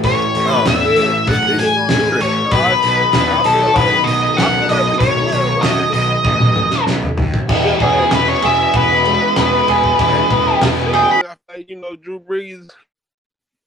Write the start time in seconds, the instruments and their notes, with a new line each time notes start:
Already playing: overdriven electric guitar A2 E3 A3 C#4 E4 A4
0.03 picked electric bass A1, lead electric guitar C#5, kick, open hi-hat
0.35 picked electric bass A1, open hi-hat
0.54 lead electric guitar B4
0.65 picked electric bass E2, lead electric guitar E5, snare, open hi-hat
0.96 picked electric bass A1, open hi-hat
1.27 picked electric bass F#1, lead electric guitar F#5, kick, open hi-hat
1.59 lead electric guitar G#5, open hi-hat
1.89 picked electric bass A1, snare, open hi-hat
2.21 picked electric bass A1, lead electric guitar C#5, open hi-hat
2.51 picked electric bass B1, overdriven electric guitar B2 D#3 F#3 B3 D#4 B4, lead electric guitar B4, kick, open hi-hat
2.83 picked electric bass B1, open hi-hat
3.13 picked electric bass E2, snare, open hi-hat
3.44 picked electric bass B1, lead electric guitar A4, open hi-hat
3.76 picked electric bass F#1, lead electric guitar B4, kick, open hi-hat
4.04 picked electric bass B1, lead electric guitar D#5, open hi-hat
4.37 picked electric bass B1, lead electric guitar F#5, snare, open hi-hat
4.69 picked electric bass B1, lead electric guitar D#5, open hi-hat
4.99 picked electric bass B1, lead electric guitar C#5, kick, open hi-hat
5.32 picked electric bass B1, open hi-hat
5.62 picked electric bass F#2, lead electric guitar D#5, snare, open hi-hat
5.93 picked electric bass B1, lead electric guitar D#5, open hi-hat
6.24 picked electric bass A1, kick
6.40 high tom
6.56 mid tom
6.71 snare
6.87 picked electric bass B1, snare
7.03 mid tom
7.17 picked electric bass D#2, floor tom
7.34 kick
7.49 picked electric bass E1, overdriven electric guitar E3 G#3 B3 E4, kick, crash
7.80 picked electric bass E1, clean electric guitar B3, lead electric guitar G#4, kick, ride
7.96 overdriven electric guitar G#3 B3 E4
8.11 picked electric bass E1, overdriven electric guitar E3 G#3 B3 E4, lead electric guitar B4, snare, ride
8.28 lead electric guitar C#5
8.42 picked electric bass E1, overdriven electric guitar E3 G#3 B3 E4, clean electric guitar G#4, lead electric guitar E5, ride
8.59 muted overdriven electric guitar stroke
8.74 picked electric bass E1, clean electric guitar B3, lead electric guitar B4, kick, ride
8.90 overdriven electric guitar G#3 B3 E4
9.05 overdriven electric guitar E3 G#3 B3 E4, ride
9.23 muted overdriven electric guitar stroke
9.36 picked electric bass E1, overdriven electric guitar E3 G#3 B3 E4, snare, ride
9.54 overdriven electric guitar G#3 B3 E4
9.68 picked electric bass E1, overdriven electric guitar E3 G#3 B3 E4, clean electric guitar G#4, ride
9.84 kick
9.99 picked electric bass E1, overdriven electric guitar E3 G#3 B3, kick, ride
10.03 overdriven electric guitar E4
10.30 picked electric bass E1, clean electric guitar B3, kick, ride
10.47 overdriven electric guitar G#3 B3 E4
10.61 picked electric bass E1, overdriven electric guitar E3 G#3 B3, snare, ride
10.66 overdriven electric guitar E4
10.93 overdriven electric guitar E3 G#3 B3 E4, clean electric guitar G#4, lead electric guitar G5, ride
11.10 lead electric guitar B5, muted overdriven electric guitar stroke